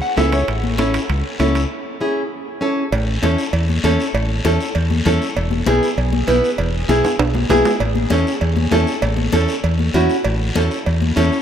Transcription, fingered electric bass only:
0.17 C#2
0.48 A1
1.09 C#2
1.40 C#2
2.92 A1
3.23 E2
3.53 E2
3.84 E2
4.14 A1
4.45 E2
4.75 E2
5.06 E2
5.36 E1
5.67 B1
5.97 B1
6.28 B1
6.58 E1
6.89 B1
7.19 B1
7.50 B1
7.80 A1
8.11 E2
8.41 E2
8.72 E2
9.03 A1
9.33 E2
9.64 E2
9.94 E2
10.25 A1
10.56 E2
10.87 E2
11.17 E2

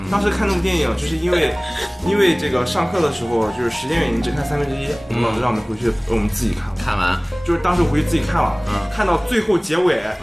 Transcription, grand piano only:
Already playing: G#3 C4 C#4 D#4 C5 C#5 D#5 F5 G#5
0.06 F#3 A#3
0.13 C4 D#4
1.27 D#5
1.42 F#5
1.56 A#5
1.82 G#5
2.02 F#3 A3 C4 D#4
2.06 A5
2.30 C5
2.52 D#5
2.78 F#5
3.02 F5
3.25 F#5
3.48 A5
3.74 A#5
3.95 F3 G#3 C4 C#4 G#5
4.22 F#5
4.41 F5
4.70 D#5
4.94 C#5
5.17 A#4
7.32 C5
7.59 A#4
7.70 F#3 A#3
7.78 B3 D#4 B4
8.07 C5
8.28 C#5
8.52 D#5
8.74 F5
9.01 G#4
9.24 B4

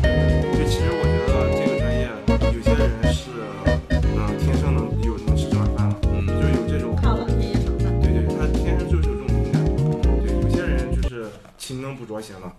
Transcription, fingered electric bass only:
0.03 E1
0.16 D#2
0.41 muted fingered electric bass stroke
0.53 G#1
0.66 G#1
0.78 E1
1.03 E2
1.17 muted fingered electric bass stroke
1.28 E1
1.78 G#1
2.28 A#1
2.41 A#1
2.66 A#1
2.78 A#1
3.03 D#2
3.66 D#2
3.91 D#2
4.03 G#1
4.42 D#2
4.66 D#2
4.91 G#1
5.17 muted fingered electric bass stroke
5.27 D#2
5.53 G#2
5.66 muted fingered electric bass stroke
5.78 G#2
5.92 muted fingered electric bass stroke
6.03 F1
6.42 D#2
6.67 F1
6.92 F1
7.04 A#1
7.28 A#1
7.54 A#1
7.79 A#1
8.03 D#2
8.40 A#1
8.66 A#1
8.90 D#2
9.15 muted fingered electric bass stroke
9.28 A#1
9.53 D#3
9.67 muted fingered electric bass stroke
9.78 D#3
9.91 muted fingered electric bass stroke
10.03 A#1
10.42 G#1
10.67 A#1
10.91 A#1

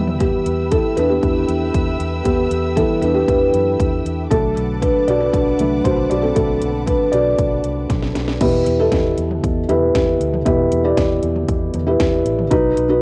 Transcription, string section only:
Already playing: B4 E5 G5 E6
4.31 B4 F#5 A5 D6

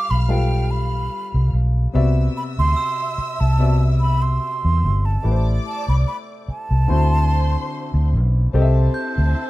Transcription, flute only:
Already playing: D6
0.11 B5
0.30 G5
0.71 B5
2.37 B5
2.59 C6
3.40 A5
4.01 B5
4.22 C6
5.05 A5
5.67 A5
5.89 B5
6.08 B5
6.50 A5

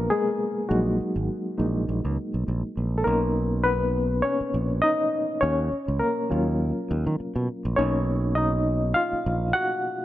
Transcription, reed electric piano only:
Already playing: F#3 A#3 B3 C#4 D#4 A#4 B4
0.10 G#3 G#4
0.69 F#3 G#3 A#3 D#4 F#4
1.58 G#3 A#3 D#4
2.98 A4
3.04 A#3 C#4 D#4 A#4
3.64 B3 B4
4.22 C#4 C#5
4.82 D#4 D#5
5.41 C#4 C#5
5.99 A#3 A#4
6.30 F#3 C#4 F4
7.76 A#3 C#4 D#4 C#5
8.35 D#4 D#5
8.94 F4 F5
9.53 F#4 F#5

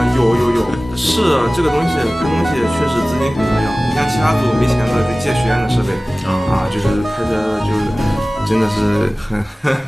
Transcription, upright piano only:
Already playing: B1 B2 D#3 F#3 B3 F#4
0.27 F#1 F#2 D#3 F#3 B3 F#4
0.66 B1 B2 D#3 F#3 B3
0.71 F#4
1.05 E2 E3 B3 D#4 G#4
1.44 B1 B2 E3 B3 D#4
1.48 G#4
1.82 E2 E3 B3 D#4 G#4
2.20 E2 E3 G#3 C#4 G#4
2.58 E2 E3 G#3 C#4 G#4
2.96 E2 E3 G#3 C#4
3.01 G#4
3.35 A1 A2 E3 A3 C#4 F#4
3.74 E1 E2 E3 A3 C#4 F#4
4.12 A1 A2 E3 A3 C#4
4.16 F#4
4.50 B1 B2 D#3 A3 B3
4.54 F#4
4.89 F#1 F#2 D#3 A3 B3
4.93 F#4
5.28 B1 B2 D#3 A3 B3 F#4
5.68 B1 B2 D#3 F#3 B3 F#4
6.07 F#1 F#2
6.45 B1 B2
6.84 G#1 G#2 D#3 G#3 B3 G#4
7.23 D#1 D#2
7.59 G#1 G#2
7.83 F1
7.90 F#1 G1
7.98 G#1 G#2 C#3 G#3 B3 E4
8.36 G#1 G#2
8.76 G#1 G#2

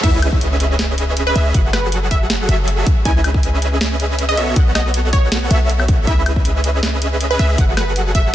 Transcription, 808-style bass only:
0.04 C#2
1.36 C#2
1.54 F#1
2.49 F#1
3.05 C#2
4.37 B1
4.56 B1
5.51 B1
6.07 C#2
7.39 C#2
7.58 F#1

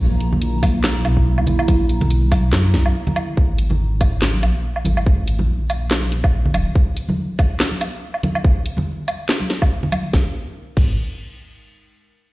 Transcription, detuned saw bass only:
0.00 A#1
1.05 B1
1.47 A#1
2.01 B1
2.53 F#2
2.74 B1
3.37 G#1
4.43 A#1
4.85 G#1
5.40 A#1
6.54 D#1
10.13 G#1
10.77 G#1

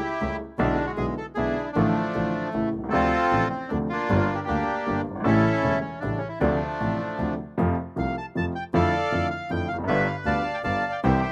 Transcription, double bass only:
0.21 C#2
0.59 B1
0.98 B1
1.37 B1
1.76 A1
2.15 A1
2.54 A1
2.74 C2
2.93 D2
3.31 A1
3.71 D2
4.10 G1
4.49 D2
4.88 G1
5.07 G1
5.24 A1
5.64 E1
6.04 A1
6.42 D2
6.81 A1
7.20 D2
7.59 F2
7.98 C2
8.37 F2
8.74 F2
9.12 F2
9.50 F2
9.69 F1
9.87 G1
10.25 D2
10.65 G1
11.04 C2

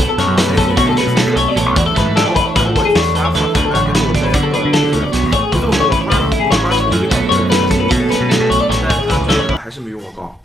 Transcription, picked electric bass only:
0.18 F#2
0.28 F#2
0.78 B2
1.07 B2
1.27 B2
1.36 B1
1.56 A1
1.66 B1
1.77 E2
1.97 G#2
2.06 G#2
2.56 A2
2.95 E2
3.35 D2
3.55 D2
3.75 A1
3.85 A1
4.35 D3
4.65 D3
4.85 D3
4.94 D2
5.14 B1
5.23 E2
5.33 A1
5.53 C#2
5.62 C#2
6.12 C#2
6.52 A1
6.92 F#2
7.12 B1
7.31 F#2
7.41 F#2
7.91 B2
8.21 B2
8.40 B2
8.50 B1
8.69 A1
8.80 B1
8.91 A1
9.10 C#2
9.20 C#2

